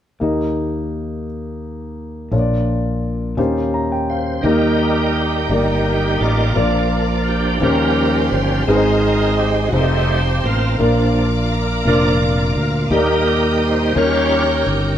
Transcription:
0.20 2.29 D#2 soft
0.20 1.24 D#3 soft
0.20 2.28 A#3 soft
0.20 2.29 D#4 soft
0.20 2.29 G4 soft
0.20 2.30 A#4 soft
0.20 2.30 D#5 soft
2.31 3.34 A#1 soft
2.31 3.34 A#2 soft
2.31 3.38 A#3 soft
2.31 3.38 D4 soft
2.31 3.36 F4 soft
2.31 3.39 A#4 soft
2.31 2.39 C#5 soft
2.39 3.42 D5 medium
3.37 4.40 D#2 medium
3.37 4.40 D#3 medium
3.37 4.44 C#4 medium
3.37 4.43 D#4 soft
3.37 4.44 F4 soft
3.37 4.44 G4 medium
3.37 4.45 C5 medium
3.74 3.90 A#5 medium
3.92 4.08 G5 medium
4.10 4.46 C5 medium
4.10 4.43 F5 soft
4.41 5.46 D#2 medium
4.41 6.50 G3 soft
4.41 5.49 A#3 soft
4.41 5.44 A#3 medium
4.41 5.49 D#4 soft
4.41 6.53 D#4 soft
4.41 5.44 D#4 medium
4.41 5.13 G4 soft
4.41 5.17 A#4 medium
4.41 7.58 A#4 medium
4.41 6.53 G5 soft
4.41 7.58 A#5 medium
4.45 5.47 D#3 soft
4.45 5.44 G4 soft
4.45 5.44 A#4 soft
4.45 5.45 D#5 medium
5.14 5.50 G4 medium
5.49 6.16 G1 medium
5.49 6.19 A#3 soft
5.49 6.49 A#3 soft
5.49 6.49 D#4 soft
5.49 6.52 D#4 soft
5.49 6.23 G4 medium
5.49 6.50 G4 soft
5.49 6.50 A#4 soft
5.49 6.50 D5 medium
6.20 6.53 A1 medium
6.20 6.54 A#3 soft
6.20 7.30 F4 medium
6.20 7.23 D5 soft
6.54 7.58 A#1 medium
6.54 7.58 A#2 medium
6.54 7.57 F3 soft
6.54 7.55 A#3 medium
6.54 7.57 A#3 soft
6.54 7.55 D4 medium
6.54 7.58 D4 medium
6.54 7.55 F4 medium
6.54 7.55 A#4 medium
6.54 7.60 D5 soft
6.54 7.56 D5 medium
6.54 8.65 F5 soft
7.27 7.61 G4 medium
7.60 8.28 D#2 medium
7.60 8.64 D#3 medium
7.60 8.63 F3 soft
7.60 8.64 G3 soft
7.60 8.64 A#3 soft
7.60 8.60 C#4 medium
7.60 8.66 C#4 medium
7.60 8.64 C#4 soft
7.60 8.61 D#4 medium
7.60 8.61 F4 soft
7.60 8.64 G4 medium
7.60 8.61 G4 soft
7.60 8.28 A#4 medium
7.60 8.62 C5 medium
7.60 8.66 G5 medium
7.60 9.71 C6 medium
8.27 8.33 B4 medium
8.32 8.64 G1 medium
8.32 8.48 C5 medium
8.67 9.69 G#1 medium
8.67 9.70 G#2 soft
8.67 9.69 G#3 soft
8.67 9.67 G#3 medium
8.67 9.69 C4 soft
8.67 9.67 C4 medium
8.67 9.70 D#4 soft
8.67 9.67 D#4 medium
8.67 9.67 G#4 medium
8.67 9.35 A#4 medium
8.67 8.75 B4 medium
8.67 9.72 C5 medium
8.67 10.77 D#5 medium
8.67 9.72 G#5 medium
8.75 9.71 C5 medium
9.39 9.67 G4 medium
9.68 10.72 C4 soft
9.68 9.74 F#4 medium
9.72 10.39 F1 medium
9.72 10.20 G3 soft
9.72 10.21 A3 soft
9.72 10.76 C4 medium
9.72 10.72 D#4 soft
9.72 10.21 D#4 medium
9.72 10.72 F4 soft
9.72 10.47 G4 medium
9.72 9.80 G#4 soft
9.72 10.73 C5 medium
9.72 12.87 F5 soft
9.72 10.78 A5 medium
9.72 10.78 C6 medium
9.79 10.76 A4 soft
10.44 10.76 A1 medium
10.44 10.81 A#3 medium
10.44 11.53 F4 medium
10.79 11.81 A#1 medium
10.79 11.81 A#2 soft
10.79 11.27 F3 soft
10.79 11.78 A#3 medium
10.79 11.28 A#3 soft
10.79 11.78 D4 medium
10.79 11.78 F4 medium
10.79 11.79 A#4 medium
10.79 12.88 D5 medium
10.79 11.79 D5 medium
10.79 12.89 A#5 medium
10.79 12.89 D6 medium
10.83 11.28 D4 soft
11.52 11.86 A#4 medium
11.85 12.52 F1 medium
11.85 12.17 F3 soft
11.85 12.84 A#3 soft
11.85 12.18 A#3 soft
11.85 12.85 D4 soft
11.85 12.18 D4 soft
11.85 12.85 F4 soft
11.85 12.88 F4 medium
11.85 12.85 A#4 soft
11.85 12.56 A#4 medium
11.85 12.85 D5 medium
11.85 12.53 D5 medium
12.55 12.88 D2 medium
12.55 12.72 A#4 medium
12.89 13.92 D#2 medium
12.89 13.93 D#3 soft
12.89 13.93 G3 soft
12.89 13.90 A#3 medium
12.89 13.93 A#3 soft
12.89 13.90 D#4 soft
12.89 13.93 D#4 medium
12.89 13.90 G4 soft
12.89 13.93 G4 medium
12.89 13.64 A#4 medium
12.89 13.91 A#4 medium
12.89 12.98 D5 medium
12.89 13.95 D#5 medium
12.89 13.95 G5 soft
12.89 14.98 A#5 medium
12.89 13.95 D#6 medium
12.99 13.94 D#5 medium
13.63 13.99 C5 medium
13.95 14.63 D#2 medium
13.95 14.98 D#3 medium
13.95 14.43 G3 soft
13.95 14.95 C#4 medium
13.95 14.44 C#4 soft
13.95 14.95 D#4 soft
13.95 14.44 F4 soft
13.95 14.96 G4 soft
13.95 14.98 G4 medium
13.95 14.96 A#4 soft
13.95 14.68 A#4 medium
13.95 14.96 C#5 medium
13.95 14.70 C#5 medium
13.95 14.98 D#5 medium
13.95 14.98 G5 medium
13.95 14.98 C#6 medium
14.66 14.98 G1 medium
14.66 14.98 A#4 medium

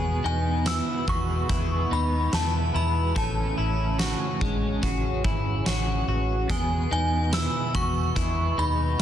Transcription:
0.00 0.19 E2 loud
0.00 1.07 E2 medium
0.00 1.08 B2 medium
0.00 3.13 B2 medium
0.00 1.11 E3 medium
0.00 1.09 G#3 medium
0.00 1.07 B3 medium
0.00 3.12 B3 medium
0.00 0.24 G#4 medium
0.00 1.07 G#4 medium
0.00 0.25 G#5 medium
0.24 0.79 E2 loud
0.24 0.66 D#4 medium
0.24 0.68 G#5 medium
0.66 1.07 E4 medium
0.66 1.10 E6 loud
0.66 snare loud
0.66 closed hi-hat medium
0.66 tambourine medium
1.07 1.44 E2 loud
1.07 1.51 D#3 soft
1.07 1.49 G#3 soft
1.07 1.50 B3 soft
1.07 1.49 F#4 medium
1.07 1.49 G#4 soft
1.07 1.94 C#6 loud
1.07 kick loud
1.49 1.86 E2 loud
1.49 2.33 G#3 medium
1.49 2.33 B3 medium
1.49 1.91 E4 medium
1.49 3.18 G#4 medium
1.49 kick loud
1.49 closed hi-hat medium
1.91 2.28 D#2 medium
1.91 2.33 D#4 medium
1.91 2.31 B5 medium
2.33 2.69 E2 loud
2.33 3.18 G#3 medium
2.33 2.73 E4 medium
2.33 2.76 A5 medium
2.33 snare loud
2.33 closed hi-hat medium
2.33 tambourine medium
2.75 3.11 E2 loud
2.75 3.15 E4 medium
2.75 3.14 B5 medium
3.15 3.53 A1 loud
3.15 4.41 A2 medium
3.15 6.46 C#3 medium
3.15 4.81 E3 medium
3.15 6.46 C#4 medium
3.15 4.41 C#4 medium
3.15 3.57 A4 medium
3.15 4.79 A5 medium
3.15 kick loud
3.15 closed hi-hat medium
3.58 4.13 A1 loud
3.58 3.99 E4 medium
3.99 4.41 F#4 medium
3.99 snare loud
3.99 closed hi-hat medium
3.99 tambourine medium
4.41 4.78 A1 loud
4.41 4.83 G#3 medium
4.41 4.82 G#3 soft
4.41 4.83 C#4 medium
4.41 kick loud
4.82 5.19 A1 medium
4.82 5.64 E3 medium
4.82 5.66 G#3 medium
4.82 5.66 C#4 medium
4.82 5.24 F#4 medium
4.82 5.68 G#4 medium
4.82 kick medium
4.82 closed hi-hat medium
5.24 5.61 G#1 medium
5.24 5.66 E4 medium
5.24 kick loud
5.65 6.03 A1 loud
5.65 9.02 E3 medium
5.65 6.51 G#3 medium
5.65 6.50 C#4 medium
5.65 6.07 F#4 medium
5.65 6.54 G#4 medium
5.65 snare loud
5.65 closed hi-hat medium
5.65 tambourine medium
6.08 6.44 A1 loud
6.08 6.49 F#4 medium
6.48 8.15 E2 medium
6.48 6.86 E2 medium
6.48 9.02 B2 medium
6.48 8.16 B2 medium
6.48 8.16 G#3 medium
6.48 9.02 B3 medium
6.48 6.91 G#4 medium
6.48 6.91 G#5 medium
6.48 kick loud
6.48 closed hi-hat medium
6.53 8.17 B3 medium
6.53 8.19 G#4 medium
6.91 7.46 E2 loud
6.91 7.33 D#4 medium
6.91 7.35 G#5 medium
7.33 7.74 E4 medium
7.33 7.76 E6 medium
7.33 snare loud
7.33 closed hi-hat medium
7.33 tambourine medium
7.75 8.11 E2 loud
7.75 8.16 F#4 medium
7.75 8.61 C#6 loud
7.75 kick medium
8.16 8.53 E2 loud
8.16 8.99 G#3 medium
8.16 9.00 B3 medium
8.16 8.58 E4 medium
8.16 9.02 G#4 medium
8.16 kick medium
8.16 closed hi-hat medium
8.58 8.94 D#2 medium
8.58 8.99 D#4 medium
8.58 9.01 B5 medium

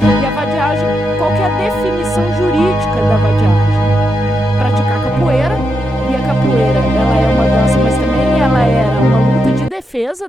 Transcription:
0.00 5.12 G#1 soft
0.00 5.12 G#2 soft
0.00 0.28 G#2 medium
0.00 5.12 D#4 soft
0.00 2.62 B4 soft
0.00 5.12 B4 medium
0.00 5.12 B4 soft
0.00 5.12 D#5 medium
0.00 5.12 G#5 soft
0.00 5.12 G#5 medium
0.46 0.71 G#2 soft
0.88 1.13 G#2 soft
1.29 1.56 G#2 soft
1.29 5.19 A#5 soft
1.73 1.99 G#2 soft
2.16 2.41 G#2 soft
2.58 2.84 G#2 soft
2.58 5.19 C#6 soft
3.02 3.27 G#2 soft
3.44 3.70 G#2 soft
3.87 4.13 G#2 soft
4.30 4.56 G#2 soft
4.73 4.99 G#2 soft
4.73 8.63 D#6 soft
5.15 9.68 C2 soft
5.15 5.42 C3 soft
5.15 9.68 D#4 soft
5.15 9.68 C5 soft
5.15 9.68 D#5 medium
5.15 9.68 G5 soft
5.15 9.68 G5 medium
5.59 5.85 C3 soft
6.02 6.27 C3 soft
6.45 6.70 C3 soft
6.88 7.13 C3 soft
7.30 7.56 C3 soft
7.74 7.99 C3 medium
8.16 8.42 C3 soft
8.59 8.84 C3 soft
9.01 9.27 C3 medium
9.01 9.68 A#4 soft
9.44 9.68 C3 soft

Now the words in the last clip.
Uhum. E a vadiagem, qual que é a definição jurídica da vadiagem? Praticar capoeira. E a capoeira, ela é uma dança, mas também ela era uma luta de defesa